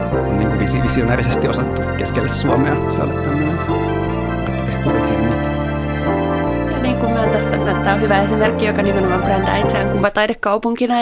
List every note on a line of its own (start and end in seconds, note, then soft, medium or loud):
0.00 4.84 G3 medium
0.00 0.14 A3 soft
0.00 0.13 A#3 medium
0.00 2.46 A#3 medium
0.00 0.14 F4 medium
0.00 2.45 F4 medium
0.00 0.13 G4 medium
0.00 0.13 A4 medium
0.00 0.30 D5 soft
0.00 0.13 F5 medium
0.11 1.27 C2 medium
0.11 1.27 C3 medium
0.11 2.46 G3 medium
0.11 0.88 C4 medium
0.11 2.48 C4 medium
0.11 2.47 C4 medium
0.11 0.18 E4 soft
0.11 0.19 E4 soft
0.11 0.89 G4 medium
0.11 2.46 A#4 medium
0.11 0.90 A#4 medium
0.19 0.92 F4 medium
0.19 2.50 F4 medium
1.30 1.67 D2 medium
1.30 2.07 C4 medium
1.30 2.07 F4 medium
1.30 2.08 G4 medium
1.34 2.09 A#4 medium
1.69 2.06 F1 medium
2.08 2.46 G1 medium
2.48 3.64 F1 medium
2.48 7.21 C3 medium
2.48 4.84 F3 medium
2.48 4.84 G3 medium
2.48 4.85 A3 medium
2.48 3.25 E4 medium
2.48 3.26 F4 medium
2.48 3.26 G4 medium
2.48 2.56 G#4 medium
2.48 3.27 A4 medium
2.48 7.21 E5 medium
2.48 3.87 E5 medium
2.57 3.70 A4 medium
3.67 4.04 G1 medium
3.67 4.45 E4 medium
3.67 4.45 F4 medium
3.67 4.46 G4 medium
3.67 4.46 A4 medium
3.67 3.87 F5 soft
3.67 3.87 A5 soft
3.88 4.07 E5 soft
3.88 4.07 G5 soft
4.07 4.44 A#1 medium
4.07 4.28 D5 soft
4.07 4.27 F5 medium
4.28 4.47 C5 soft
4.28 4.47 E5 medium
4.47 4.84 C2 medium
4.47 4.67 D5 soft
4.68 5.06 A4 soft
4.68 4.88 C5 soft
4.86 6.02 D2 medium
4.86 6.03 D3 medium
4.86 7.22 D3 medium
4.86 7.23 C4 medium
4.86 5.63 D4 medium
4.86 9.60 D4 medium
4.86 7.22 D4 medium
4.86 5.64 E4 medium
4.86 5.65 F4 medium
4.86 6.44 C5 medium
4.86 5.65 C5 medium
4.86 6.66 E5 medium
6.05 6.43 E2 medium
6.05 6.82 D4 medium
6.05 6.83 E4 medium
6.05 6.83 F4 medium
6.05 6.84 G4 medium
6.46 6.83 A#1 medium
6.46 6.84 C5 soft
6.67 6.86 C5 soft
6.67 6.85 E5 medium
6.86 7.22 C2 medium
6.86 7.05 D5 medium
6.86 7.05 F5 soft
6.86 7.05 A5 soft
7.06 7.44 D5 soft
7.06 7.44 F5 soft
7.06 7.44 F5 medium
7.23 8.40 D2 medium
7.23 8.40 D3 medium
7.23 10.06 A#3 medium
7.23 9.59 A#3 medium
7.23 9.61 C4 medium
7.23 8.01 D4 medium
7.23 9.59 D4 medium
7.23 8.42 F4 medium
7.23 8.01 A4 medium
7.23 8.02 A#4 medium
7.23 9.61 C5 medium
7.23 8.42 C5 medium
7.23 8.03 C5 medium
8.42 8.81 F2 medium
8.42 9.20 D4 medium
8.42 9.21 A4 medium
8.42 9.21 A#4 medium
8.47 8.52 C5 medium
8.53 8.82 D5 medium
8.84 9.20 A1 medium
8.84 9.03 D5 soft
8.84 9.03 F5 soft
8.84 9.03 A5 soft
9.04 9.23 D5 medium
9.04 9.23 F5 soft
9.04 9.23 F5 medium
9.22 9.60 A#1 medium
9.22 9.43 C5 soft
9.22 9.43 E5 medium
9.22 9.42 G5 medium
9.43 9.81 A#4 soft
9.43 9.81 D5 soft
9.43 9.81 A5 medium
9.61 10.06 C2 medium
9.61 10.06 C3 medium
9.61 10.06 A#3 medium
9.61 10.06 C4 medium
9.61 10.06 F4 medium
9.61 10.06 G4 medium
9.61 10.06 A#4 medium
9.61 10.06 C5 medium
9.65 10.06 C5 medium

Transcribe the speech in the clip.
on niin kuin visionäärisesti osattu keskelle Suomea saada tämmöinen arkkitehtuurin helmi. Ja niin kuin mä tässä, mä, tämä on hyvä esimerkki, joka nimenomaan brändää itseään kuvataidekaupunkina